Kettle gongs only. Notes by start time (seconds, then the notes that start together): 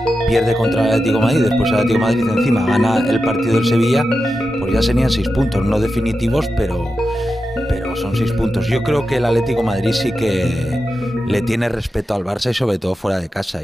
Already playing: A#2
0.06 A#4
0.64 B3
1.22 B2
1.80 B3
2.38 B4
2.96 B3
3.52 A#2
4.10 B3
4.67 A#4
4.72 A#1
5.25 B3
6.40 B3
6.98 A#4
7.56 B3
8.13 A#2
8.71 B3
9.28 A#4
9.87 B3
10.43 B2
11.01 B3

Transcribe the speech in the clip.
pierde contra el Atlético Madrid, después el Atlético Madrid encima gana el partido del Sevilla, pues ya serían seis puntos, no definitivos, pero, pero son seis puntos. Yo creo que el Atlético Madrid sí que le tiene respeto al Barça y sobre todo fuera de casa.